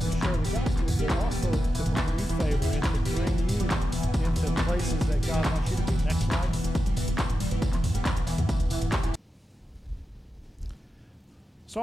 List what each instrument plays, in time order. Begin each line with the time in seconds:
Already playing: synth drone E3 B3
0.01 analog synth bass E1, analog synth lead E3, mid tom, open hi-hat, tambourine
0.12 analog synth bass E1, closed hi-hat
0.22 analog synth lead E3, kick, snare, clap, closed hi-hat, tambourine
0.34 analog synth bass E1, closed hi-hat, mid tom
0.44 analog synth bass E1, analog synth lead G3, snare, open hi-hat, tambourine
0.56 analog synth bass E1, analog synth lead E3, closed hi-hat, mid tom
0.66 kick, closed hi-hat, tambourine
0.77 analog synth bass E1, analog synth lead E3, clap, closed hi-hat
0.88 analog synth bass E2, mid tom, open hi-hat, tambourine
0.99 analog synth bass E1, analog synth lead G3, closed hi-hat
1.10 analog synth lead E3, kick, snare, clap, closed hi-hat, mid tom, tambourine
1.21 analog synth bass E1, analog synth lead D3, closed hi-hat
1.31 analog synth bass E1, analog synth lead G3, open hi-hat, tambourine
1.42 analog synth bass E1, snare, closed hi-hat, mid tom
1.53 analog synth lead E3, kick, closed hi-hat, mid tom, ride, tambourine
1.64 analog synth bass E1, closed hi-hat, ride
1.75 analog synth bass E1, analog synth lead E3, open hi-hat, ride, tambourine
1.86 analog synth bass E1, closed hi-hat, mid tom, ride
1.97 analog synth lead G3, kick, snare, clap, closed hi-hat, ride, tambourine
2.08 analog synth bass E1, analog synth lead E3, snare, closed hi-hat, mid tom, ride
2.18 analog synth bass E1, open hi-hat, ride, tambourine
2.29 analog synth bass E1, analog synth lead E3, closed hi-hat, ride
2.40 kick, closed hi-hat, mid tom, ride, tambourine
2.51 analog synth bass E1, analog synth lead G3, closed hi-hat, ride
2.62 analog synth bass E2, analog synth lead E3, mid tom, open hi-hat, ride, tambourine
2.73 analog synth bass E1, closed hi-hat, ride
2.83 analog synth lead E3, kick, snare, clap, closed hi-hat, ride, tambourine
2.95 analog synth bass E1, closed hi-hat, mid tom, ride
3.05 analog synth bass E1, analog synth lead G3, open hi-hat, ride, tambourine
3.16 analog synth bass E1, analog synth lead E3, closed hi-hat, mid tom, ride
3.27 kick, closed hi-hat, ride, tambourine
3.38 analog synth bass E1, analog synth lead E3, closed hi-hat, ride
3.49 analog synth bass E1, mid tom, open hi-hat, ride, tambourine
3.60 analog synth bass E1, analog synth lead G3, closed hi-hat, ride
3.70 analog synth lead E3, kick, snare, clap, closed hi-hat, mid tom, ride, tambourine
3.82 analog synth bass E1, closed hi-hat, ride
3.92 analog synth bass E1, analog synth lead E3, snare, open hi-hat, ride, tambourine
4.03 analog synth bass E1, closed hi-hat, mid tom, ride
4.14 analog synth lead G3, kick, closed hi-hat, ride, tambourine
4.25 analog synth bass E1, analog synth lead E3, clap, closed hi-hat, mid tom, ride
4.36 analog synth bass E2, open hi-hat, ride, tambourine
4.47 analog synth bass E1, analog synth lead E3, closed hi-hat, ride
4.57 kick, snare, clap, closed hi-hat, mid tom, ride, tambourine
4.69 analog synth bass E1, analog synth lead G3, closed hi-hat, ride
4.79 analog synth bass E1, analog synth lead E3, mid tom, open hi-hat, ride, tambourine
4.90 analog synth bass E1, snare, closed hi-hat, ride
5.01 analog synth lead E3, kick, closed hi-hat, ride, tambourine
5.12 analog synth bass E1, closed hi-hat, mid tom, ride
5.23 analog synth bass E1, analog synth lead G3, open hi-hat, ride, tambourine
5.34 analog synth bass E1, analog synth lead E3, closed hi-hat, mid tom, ride
5.44 kick, snare, clap, closed hi-hat, ride, tambourine
5.55 analog synth bass E1, analog synth lead E3, snare, closed hi-hat, ride
5.66 analog synth bass E1, mid tom, open hi-hat, ride, tambourine
5.77 analog synth bass E1, analog synth lead G3, closed hi-hat, ride
5.87 analog synth lead E3, kick, closed hi-hat, mid tom, ride, tambourine
5.99 analog synth bass E1, closed hi-hat, ride
6.10 analog synth bass E2, analog synth lead E3, open hi-hat, ride, tambourine
6.21 analog synth bass E1, closed hi-hat, mid tom, ride
6.31 analog synth lead G3, kick, snare, clap, closed hi-hat, ride, tambourine
6.42 analog synth bass E1, analog synth lead E3, closed hi-hat, mid tom, ride
6.53 analog synth bass E1, open hi-hat, ride, tambourine
6.64 analog synth bass E1, analog synth lead E3, closed hi-hat, ride
6.75 kick, closed hi-hat, mid tom, ride, tambourine
6.86 analog synth bass E1, analog synth lead G3, closed hi-hat, ride
6.96 analog synth bass E1, analog synth lead E3, mid tom, open hi-hat, ride, tambourine
7.08 analog synth bass E1, closed hi-hat, ride
7.18 analog synth lead E3, kick, snare, clap, closed hi-hat, ride, tambourine
7.29 analog synth bass E1, closed hi-hat, mid tom, ride
7.40 analog synth bass E1, analog synth lead G3, snare, open hi-hat, ride, tambourine
7.51 analog synth bass E1, analog synth lead E3, closed hi-hat, mid tom, ride
7.62 kick, closed hi-hat, ride, tambourine
7.73 analog synth bass E1, analog synth lead E3, clap, closed hi-hat, ride
7.84 analog synth bass E2, mid tom, open hi-hat, ride, tambourine
7.95 analog synth bass E1, analog synth lead G3, closed hi-hat, ride
8.05 analog synth lead E3, kick, snare, clap, closed hi-hat, mid tom, ride, tambourine
8.16 analog synth bass E1, closed hi-hat, ride
8.27 analog synth bass E1, analog synth lead E3, snare, open hi-hat, high tom, ride, tambourine
8.38 analog synth bass E2, closed hi-hat, mid tom, ride
8.49 analog synth lead E3, synth drone E3 B3, kick, closed hi-hat, mid tom, ride, tambourine
8.60 analog synth bass E1, closed hi-hat, ride
8.70 analog synth bass E1, analog synth lead E3, open hi-hat, ride, tambourine
8.82 analog synth bass E1, closed hi-hat, mid tom, ride
8.91 analog synth lead G3, kick, snare, clap, closed hi-hat, ride, tambourine
9.03 analog synth bass E1, analog synth lead E3, snare, closed hi-hat, mid tom, ride